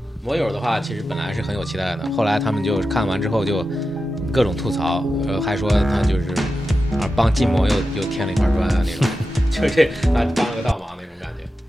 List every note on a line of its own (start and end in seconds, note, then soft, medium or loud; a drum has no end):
0.36 1.03 C#3 medium
0.70 2.70 E3 medium
1.04 2.35 C#3 medium
2.03 4.03 C#4 medium
2.36 3.02 C#3 medium
2.70 4.70 E4 medium
3.03 3.69 C#3 medium
3.38 5.38 E3 medium
3.70 5.03 C#3 medium
4.69 5.36 C#4 medium
5.04 5.37 C#3 medium
5.37 5.70 E4 medium
5.70 6.14 C#2 loud
5.70 6.37 C#3 medium
5.70 kick loud
5.70 closed hi-hat medium
6.02 8.03 E3 medium
6.02 kick medium
6.02 closed hi-hat medium
6.36 7.69 C#3 medium
6.36 snare loud
6.36 closed hi-hat medium
6.69 kick medium
6.69 closed hi-hat medium
6.91 7.01 C#2 medium
7.02 closed hi-hat medium
7.23 kick medium
7.36 7.64 E2 loud
7.36 8.37 C#4 medium
7.36 closed hi-hat medium
7.57 kick medium
7.70 8.37 C#3 medium
7.70 snare loud
7.70 snare medium
7.70 closed hi-hat medium
8.02 8.37 E4 medium
8.02 closed hi-hat medium
8.37 8.80 C#2 loud
8.37 kick loud
8.37 closed hi-hat medium
8.70 kick medium
8.70 closed hi-hat medium
9.03 snare loud
9.03 closed hi-hat medium
9.35 kick medium
9.35 closed hi-hat medium
9.57 9.68 C#2 medium
9.68 closed hi-hat medium
10.03 10.31 E2 medium
10.03 kick medium
10.03 closed hi-hat medium
10.36 snare loud
10.36 closed hi-hat loud
10.68 10.72 B2 loud
10.68 kick loud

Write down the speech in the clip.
网友的话其实本来是很有期待的，后来他们就看完之后就各种吐槽，呃，还说他就是。啊，帮禁魔又又添了一块砖啊，那种，就是这啊，帮了个倒忙那种感觉，